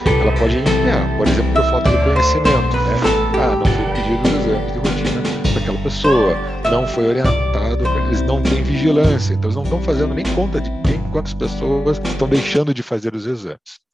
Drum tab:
CC |------------------|------------------|------------------|x-----------------|
RD |x--x--x-----x-----|x-----x-----x-----|x--x--x-----------|------------------|
HH |------------------|------------------|------------------|------x-----x-----|
SD |------o-----o-----|------o-----o-----|------o-----o-o-o-|------------r-----|
BD |o-----------------|o-----------------|o-----------------|o-----------------|

CC |------------------|------------------|------------------|
RD |------------------|------------------|------------------|
HH |x-----x-----x-----|x-----x-----x-----|x-----x-----x-----|
SD |------------o-----|------------o-----|------------o--o-o|
BD |o-----------------|o-----------------|o-----------------|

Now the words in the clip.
ela pode empenhar, por exemplo, por falta de conhecimento. Né? Ah, não foi pedido os exames de rotina para aquela pessoa, não foi orientado, eles não têm vigilância, então eles não estão fazendo nem conta de quem, quantas pessoas estão deixando de fazer os exames.